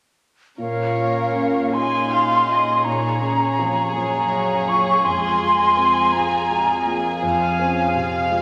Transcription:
0.58 2.81 A#2 soft
0.58 3.92 A#2 soft
0.58 2.81 C#4 soft
0.58 1.70 F4 soft
0.58 1.70 A#4 soft
0.58 1.70 C#5 soft
0.58 1.75 F5 medium
0.97 1.58 F4 soft
1.34 1.96 C#4 soft
1.73 2.84 D#4 soft
1.73 2.33 F4 soft
1.73 8.31 G#4 soft
1.73 2.12 G#5 soft
1.73 2.86 C6 medium
2.11 2.49 F#4 soft
2.11 2.49 F5 soft
2.48 3.08 F4 soft
2.48 2.86 D#5 soft
2.85 3.93 A#2 soft
2.85 3.22 D#4 soft
2.85 3.94 C#5 soft
2.85 3.96 A#5 medium
3.21 3.81 C#4 soft
3.21 3.59 C#4 soft
3.59 3.96 C3 soft
3.59 3.96 F3 soft
3.95 5.06 F#2 soft
3.95 5.06 A#3 soft
3.95 5.06 C#4 soft
3.95 4.54 F4 soft
3.95 5.04 C#5 soft
3.95 4.70 A#5 medium
4.32 4.69 F#4 soft
4.68 5.05 F4 soft
4.68 5.06 C#6 medium
5.04 7.18 F2 soft
5.04 8.42 F2 soft
5.04 6.12 G#3 soft
5.04 7.19 F4 soft
5.04 7.23 G#5 soft
5.04 6.14 C6 medium
5.41 5.99 F4 soft
5.77 6.35 C4 soft
6.13 6.50 C4 soft
6.13 6.72 F4 soft
6.13 6.95 A#5 medium
6.50 6.86 G#3 soft
6.50 6.87 F#4 soft
6.86 7.22 A#3 soft
6.86 7.45 F4 soft
7.22 8.42 F2 soft
7.22 7.59 C4 soft
7.22 8.42 F4 soft
7.22 8.42 F5 soft
7.22 8.27 G#5 medium
7.59 8.17 C4 soft
7.59 7.95 C#4 soft
7.95 8.42 C3 soft
7.95 8.31 C4 soft
8.31 8.42 G#3 soft
8.31 8.42 F4 soft
8.31 8.42 G#4 medium

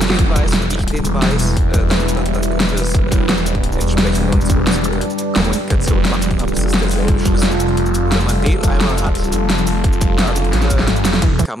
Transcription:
0.00 0.17 F1 medium
0.00 0.15 G3 medium
0.00 0.15 F4 medium
0.00 0.15 A4 medium
0.00 snare loud
0.00 open hi-hat medium
0.00 cabasa medium
0.10 snare medium
0.10 closed hi-hat soft
0.19 1.03 E1 loud
0.19 11.18 G3 medium
0.19 2.92 E4 medium
0.19 5.66 B4 medium
0.19 kick loud
0.19 closed hi-hat loud
0.36 kick loud
0.36 closed hi-hat medium
0.36 cabasa medium
0.53 snare loud
0.53 closed hi-hat loud
0.62 cabasa soft
0.70 closed hi-hat medium
0.70 cabasa medium
0.79 kick medium
0.79 closed hi-hat soft
0.88 closed hi-hat loud
0.96 cabasa soft
1.05 1.38 E1 loud
1.05 closed hi-hat medium
1.05 cabasa medium
1.22 snare loud
1.22 closed hi-hat medium
1.31 cabasa soft
1.39 1.72 E1 loud
1.39 open hi-hat medium
1.39 cabasa medium
1.57 kick loud
1.57 closed hi-hat loud
1.74 2.24 E1 loud
1.74 kick loud
1.74 closed hi-hat medium
1.74 cabasa medium
1.91 snare loud
1.91 closed hi-hat loud
2.00 snare soft
2.00 cabasa soft
2.08 closed hi-hat medium
2.08 cabasa medium
2.17 closed hi-hat soft
2.26 2.93 E1 loud
2.26 closed hi-hat loud
2.34 cabasa soft
2.43 closed hi-hat medium
2.43 cabasa medium
2.60 snare loud
2.60 closed hi-hat medium
2.69 cabasa soft
2.77 open hi-hat medium
2.77 cabasa medium
2.94 3.79 E1 loud
2.94 5.68 D4 medium
2.94 kick loud
2.94 closed hi-hat loud
3.12 kick loud
3.12 closed hi-hat medium
3.12 cabasa medium
3.29 snare loud
3.29 closed hi-hat loud
3.38 cabasa soft
3.46 closed hi-hat medium
3.46 cabasa medium
3.55 kick medium
3.55 closed hi-hat soft
3.64 closed hi-hat loud
3.72 cabasa soft
3.81 4.14 E1 loud
3.81 closed hi-hat medium
3.81 cabasa medium
3.98 snare loud
3.98 closed hi-hat medium
4.07 cabasa soft
4.15 4.48 E1 loud
4.15 open hi-hat medium
4.15 cabasa medium
4.32 kick loud
4.32 closed hi-hat loud
4.41 cabasa soft
4.50 5.00 E1 loud
4.50 kick loud
4.50 closed hi-hat medium
4.50 cabasa medium
4.67 snare loud
4.67 closed hi-hat medium
4.75 snare soft
4.75 cabasa soft
4.84 closed hi-hat medium
4.84 cabasa medium
4.93 closed hi-hat soft
5.01 closed hi-hat medium
5.10 cabasa soft
5.19 closed hi-hat medium
5.19 cabasa medium
5.36 5.52 E1 loud
5.36 snare loud
5.36 closed hi-hat medium
5.44 closed hi-hat soft
5.44 cabasa soft
5.53 open hi-hat medium
5.53 cabasa medium
5.70 6.55 F1 loud
5.70 11.18 F4 medium
5.70 11.18 A4 medium
5.70 kick loud
5.70 closed hi-hat medium
5.88 kick loud
5.88 closed hi-hat medium
5.88 cabasa medium
6.05 snare loud
6.05 closed hi-hat medium
6.13 cabasa soft
6.22 closed hi-hat medium
6.22 cabasa medium
6.31 kick medium
6.31 closed hi-hat soft
6.39 closed hi-hat medium
6.48 cabasa soft
6.56 6.90 F1 loud
6.56 closed hi-hat medium
6.56 cabasa medium
6.74 snare loud
6.74 closed hi-hat medium
6.82 cabasa soft
6.91 7.24 F1 loud
6.91 open hi-hat medium
6.91 cabasa medium
7.08 kick loud
7.08 closed hi-hat medium
7.25 7.76 F1 medium
7.25 kick loud
7.25 closed hi-hat medium
7.25 cabasa medium
7.43 snare loud
7.43 closed hi-hat medium
7.51 snare soft
7.51 cabasa soft
7.60 closed hi-hat medium
7.60 cabasa medium
7.69 closed hi-hat soft
7.77 8.45 F1 loud
7.77 closed hi-hat medium
7.86 cabasa soft
7.95 closed hi-hat medium
7.95 cabasa medium
8.12 snare loud
8.12 closed hi-hat medium
8.20 cabasa soft
8.29 open hi-hat medium
8.29 cabasa medium
8.46 9.31 F1 loud
8.46 kick loud
8.46 closed hi-hat loud
8.63 kick loud
8.63 closed hi-hat medium
8.63 cabasa medium
8.81 snare loud
8.81 closed hi-hat medium
8.89 cabasa soft
8.98 closed hi-hat medium
8.98 cabasa medium
9.07 kick medium
9.07 closed hi-hat soft
9.15 closed hi-hat medium
9.24 cabasa soft
9.32 9.65 F1 loud
9.32 closed hi-hat medium
9.32 cabasa medium
9.50 snare loud
9.50 closed hi-hat medium
9.58 cabasa soft
9.67 10.00 F1 loud
9.67 open hi-hat medium
9.67 cabasa medium
9.84 kick loud
9.84 closed hi-hat loud
9.93 cabasa soft
10.01 10.52 F1 loud
10.01 kick loud
10.01 closed hi-hat medium
10.01 cabasa medium
10.19 snare loud
10.19 closed hi-hat loud
10.27 snare soft
10.27 cabasa soft
10.36 closed hi-hat medium
10.36 cabasa medium
10.44 closed hi-hat soft
10.53 11.03 A1 loud
10.53 snare medium
10.53 closed hi-hat loud
10.62 snare medium
10.62 cabasa soft
10.70 kick medium
10.70 closed hi-hat medium
10.70 cabasa medium
10.79 snare medium
10.88 snare medium
10.88 closed hi-hat medium
10.96 closed hi-hat soft
10.96 cabasa soft
11.05 11.21 F1 loud
11.05 snare loud
11.05 open hi-hat medium
11.05 cabasa medium
11.13 snare medium
11.13 closed hi-hat soft
11.22 11.46 E1 loud
11.22 11.38 E3 medium
11.22 11.46 G3 medium
11.22 11.46 E4 medium
11.22 11.46 B4 medium
11.22 kick loud
11.22 closed hi-hat loud
11.22 ride medium
11.39 11.46 E3 medium
11.39 kick loud
11.39 closed hi-hat medium
11.39 cabasa medium

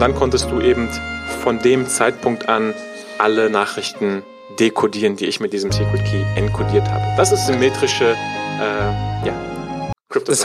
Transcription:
0.00 2.13 D#2 medium
0.00 2.18 C#3 medium
0.00 2.12 G#3 medium
0.00 2.13 A#3 medium
0.00 0.40 C#4 loud
0.00 2.13 C#4 medium
0.00 0.40 F4 medium
0.00 0.41 G#4 medium
0.00 2.13 G#4 medium
0.00 1.30 A#4 loud
0.00 0.37 C#5 medium
0.40 1.24 C#4 medium
0.40 1.24 F4 medium
0.40 1.24 G#4 medium
0.40 1.25 C#5 medium
0.40 1.69 F5 loud
1.28 2.12 C#4 medium
1.28 2.12 F4 medium
1.28 2.12 G#4 medium
1.28 2.13 A#4 medium
1.74 2.14 F5 medium
2.19 3.02 D#5 medium
3.08 3.54 D#5 medium
3.53 3.97 F5 medium
3.96 4.04 C5 medium
4.02 4.12 C#5 medium
4.10 5.27 C5 medium
5.69 6.32 G#1 loud
5.69 6.98 G#2 medium
5.69 6.98 D#3 medium
5.69 9.19 D#3 medium
5.69 9.93 G#3 medium
5.69 6.53 C4 medium
5.69 9.19 C4 medium
5.69 6.53 D#4 medium
5.69 6.54 G#4 medium
5.69 6.54 C5 medium
5.69 6.55 D#5 medium
5.69 9.19 A#5 loud
6.37 6.57 G#1 loud
6.57 8.75 G#1 loud
6.57 7.41 C4 medium
6.57 7.42 D#4 medium
6.57 7.42 G#4 medium
6.57 7.42 A#4 medium
6.57 7.50 F#5 loud
7.45 8.29 C4 medium
7.45 8.29 D#4 medium
7.45 8.30 G#4 medium
7.45 8.30 C5 medium
7.45 8.83 G#5 loud
8.33 9.18 C4 medium
8.33 9.18 D#4 medium
8.33 9.18 G#4 medium
8.33 9.18 C5 medium
8.79 9.23 G#1 medium
8.79 9.27 F#5 loud
9.22 9.85 A#1 medium
9.22 9.93 A#2 medium
9.22 9.93 C#3 medium
9.22 9.93 F3 medium
9.22 9.93 A#3 medium
9.22 9.93 C#4 medium
9.22 9.93 F4 medium
9.22 9.93 G#4 medium
9.22 9.93 A#4 medium
9.22 9.71 F5 medium
9.22 9.93 G#5 loud
9.69 9.93 C#5 medium
9.89 9.93 A#1 medium

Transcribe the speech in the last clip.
dann konntest du eben von dem Zeitpunkt an alle Nachrichten dekodieren, die ich mit diesem Secret Key encodiert habe. Das ist symmetrische, äh, ja. Das